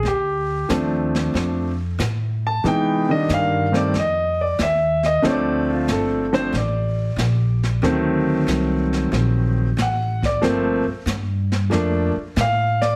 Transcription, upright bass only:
X:1
M:4/4
L:1/8
Q:"Swing" 1/4=92
K:Dphr
V:1 name="Upright bass" clef=bass
D,,2 E,,2 F,,2 A,,2 | C,2 G,,2 F,,2 E,,2 | D,,2 G,,,2 A,,,2 B,,,2 | D,,2 C,,2 B,,,2 A,,,2 |
G,,, z G,,2 F,, z A,,2 |]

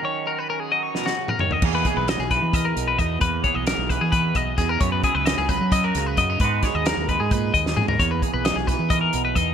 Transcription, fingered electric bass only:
X:1
M:7/8
L:1/16
Q:1/4=132
K:Elyd
V:1 name="Fingered electric bass" clef=bass
z12 z2 | E,,2 z B,,,2 B,,,2 E,3 B,,,2 E,,2 | E,,2 z B,,,2 B,,,2 E,3 B,,,2 E,,2 | F,,2 z C,,2 C,,2 F,3 C,,2 F,,2 |
G,,2 z D,,2 D,,2 G,,3 D,,2 G,,2 | E,,2 z B,,,2 B,,,2 E,3 B,,,2 E,,2 |]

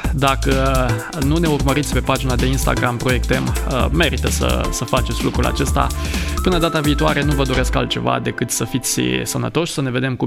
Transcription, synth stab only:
X:1
M:4/4
L:1/16
Q:"Swing 16ths" 1/4=128
K:Am
V:1 name="Synth stab"
z6 z [CEGB] z6 [CEGB] z | z6 z [CEGB] z6 [CEFA] z | z6 z [CEFA] z6 [CEFA] z | z6 z [CEFA] z6 [CEFA] z |
[CEGB]2 z12 z2 |]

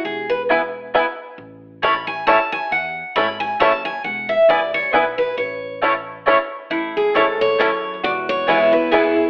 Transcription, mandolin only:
X:1
M:3/4
L:1/8
Q:"Swing" 1/4=135
K:A
V:1 name="Mandolin"
z2 [B,EBg] z [B,EBg] z | z2 [A,Eca] z [A,Eca] z | z2 [A,Eca] z [A,Eca] z | z2 [B,EBg] z [B,EBg] z |
z2 [A,Eca] z [A,Eca] z | z2 [A,Eca] z [A,Eca] z | z2 [B,EBg] z [B,EBg] z |]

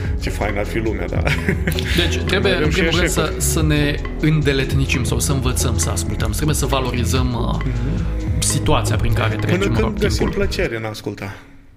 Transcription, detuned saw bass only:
X:1
M:4/4
L:1/8
Q:"Swing 16ths" 1/4=135
K:G#m
V:1 name="Detuned saw bass" clef=bass
E,,,3 E,,,2 E,,3- | E,,3 E,,,3 B,,, C,, | E,,,3 E,,,2 E,,3- | E,,3 E,,,2 G,,,2 E,, |
G,,,3 G,,,2 G,,3- | G,,3 G,,,2 z2 F,,, |]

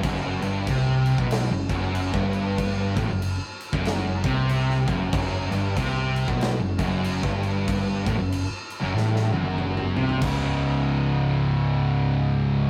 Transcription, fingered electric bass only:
X:1
M:4/4
L:1/16
Q:"Swing" 1/4=94
K:Alyd
V:1 name="Fingered electric bass" clef=bass
F,,,2 =G,,,2 =C,,3 B,,,2 F,,, F,,,3 G,,,3- | =G,,,2 A,,, F,,,2 z2 F,,,3 =C,,4 F,,,2 | F,,,2 =G,,,2 =C,,3 B,,,2 F,,, F,,,3 G,,,3- | =G,,,2 A,,, F,,,2 z2 F,,, A,,,2 F,,,4 =C,,2 |
C,,,16 |]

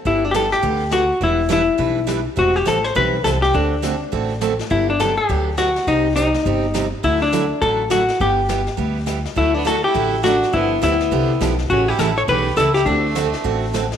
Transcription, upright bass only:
X:1
M:4/4
L:1/8
Q:"Swing" 1/4=206
K:G
V:1 name="Upright bass" clef=bass
G,,,4 D,,4 | E,,,4 B,,,4 | E,,,2 A,,,2 B,,,2 C,,2 | D,,4 A,,,4 |
G,,,4 D,,4 | C,,4 G,,,4 | D,,4 A,,,4 | G,,,4 D,,4 |
D,,4 A,,,4 | G,,,2 D,,2 C,,2 B,,,2 | A,,,2 A,,,2 B,,,2 ^C,,2 | D,,4 A,,,4 |]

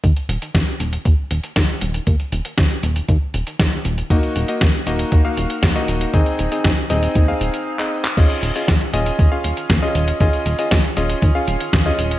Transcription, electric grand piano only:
X:1
M:4/4
L:1/16
Q:1/4=118
K:Dbmix
V:1 name="Electric grand piano"
z16 | z16 | [B,EGe]3 [B,EGe] z2 [B,EGe]3 [B,EGf]4 [B,EGe]3 | [=CEAe]3 [CEAe] z2 [CEAe]3 [CEAf]4 [CEAe]2 z |
[DFAe]3 [DFAe] z2 [DFAe]3 [DFAf]4 [DFAe]3 | [DFAe]3 [DFAe] z2 [DFAe]3 [DFAf]4 [DFAe]3 |]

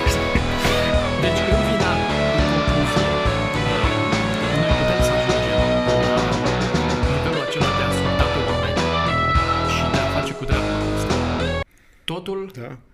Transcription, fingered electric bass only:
X:1
M:4/4
L:1/8
Q:1/4=103
K:E
V:1 name="Fingered electric bass" clef=bass
E,,, E,,, E,,, E,,, E,,, C,, E,,, =D,, | =D,, B,,, D,, A,,, A,,, A,, A,,, ^A,,, | B,,, B,,, B,,, B,,, B,,, A,,, B,,, D,, | E,,, z F,,,2 E,,, E,,, E,, E,,, |
E,,,2 F,,, z G,,,2 E,,, E,,, |]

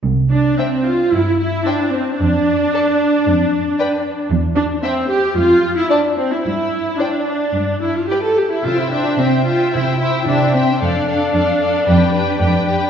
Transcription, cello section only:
X:1
M:4/4
L:1/8
Q:1/4=112
K:C
V:1 name="Cello section" clef=bass
C,,2 z2 G,,2 z2 | F,,2 z2 F,,2 z2 | E,,2 z2 F,,2 z2 | G,,2 z2 G,,2 z2 |
C,2 C,2 C,2 C,2 | F,,2 F,,2 F,,2 F,,2 |]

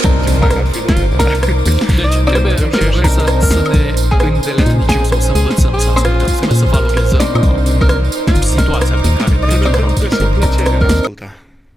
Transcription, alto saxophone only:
X:1
M:4/4
L:1/16
Q:"Swing 16ths" 1/4=130
K:Cm
V:1 name="Alto saxophone"
z3 B B z2 F z2 B z4 z | z e z c c z2 B z4 z B3 | z3 A A z2 E z2 A z3 A z | z A z2 F3 z3 B3 z3 |
z3 B B z2 F z2 B z4 z | z e z c c z2 B z4 z B3 |]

